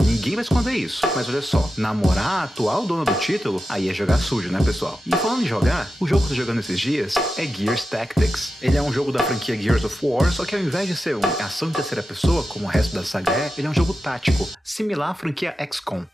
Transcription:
0.00 kick loud
0.00 crash medium
0.51 kick medium
0.51 crash medium
1.02 snare loud
1.02 crash loud
1.53 kick medium
1.53 crash medium
2.04 kick loud
2.04 crash medium
2.56 crash medium
3.06 snare loud
3.06 crash medium
3.58 crash medium
4.09 kick loud
4.09 crash medium
4.60 kick medium
4.60 crash medium
5.11 snare loud
5.11 crash loud
5.62 kick medium
5.62 crash medium
6.13 kick loud
6.13 crash medium
6.64 crash medium
7.15 snare loud
7.15 crash loud
7.66 snare soft
7.66 crash medium
8.17 kick loud
8.17 crash loud
8.68 kick loud
8.68 crash medium
9.18 snare loud
9.18 crash medium
9.69 kick medium
9.69 crash medium
10.20 kick loud
10.20 crash medium
10.72 crash medium
11.22 snare loud
11.22 crash medium
11.73 snare soft
11.73 crash medium
12.23 kick loud
12.23 crash medium
12.74 kick medium
12.74 crash medium
13.26 snare loud
13.26 crash medium
13.76 kick medium
13.76 crash medium
14.27 kick loud
14.27 crash medium

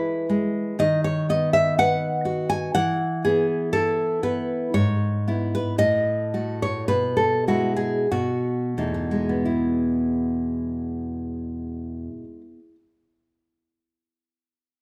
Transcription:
0.00 0.73 E3 medium
0.00 0.28 G#3 soft
0.00 0.79 E4 medium
0.00 0.26 B4 medium
0.29 0.78 G#3 soft
0.79 2.72 D#3 medium
0.79 1.03 D#5 loud
1.04 1.28 C#5 medium
1.29 2.76 B3 soft
1.29 1.53 D#5 medium
1.53 1.77 E5 medium
1.78 2.76 B4 medium
1.78 2.49 F#5 loud
2.25 2.75 F#4 medium
2.50 2.74 G#5 loud
2.75 4.69 E3 medium
2.75 3.22 F#5 loud
3.25 4.22 B3 soft
3.25 3.71 G#4 medium
3.73 4.73 E4 medium
3.73 4.20 A4 loud
4.23 4.73 B3 soft
4.23 4.71 B4 medium
4.74 5.76 G#2 medium
4.74 5.49 C#5 medium
5.28 5.75 B3 soft
5.28 5.76 E4 medium
5.55 5.78 B4 medium
5.78 6.86 A2 medium
5.78 6.58 D#5 loud
6.34 6.86 A3 soft
6.34 6.86 F#4 soft
6.62 6.88 C#5 medium
6.88 8.06 B2 medium
6.88 7.17 B4 medium
7.17 7.47 A4 medium
7.48 8.06 G#3 soft
7.48 8.06 E4 soft
7.48 7.76 F#4 medium
7.76 8.09 G#4 medium
8.11 8.93 B2 medium
8.11 9.41 F#4 medium
8.78 12.07 E2 soft
8.78 9.29 A3 soft
8.78 9.41 D#4 soft
8.94 12.24 B2 soft
9.11 12.41 G#3 soft
9.29 12.59 B3 soft
9.45 12.75 E4 soft

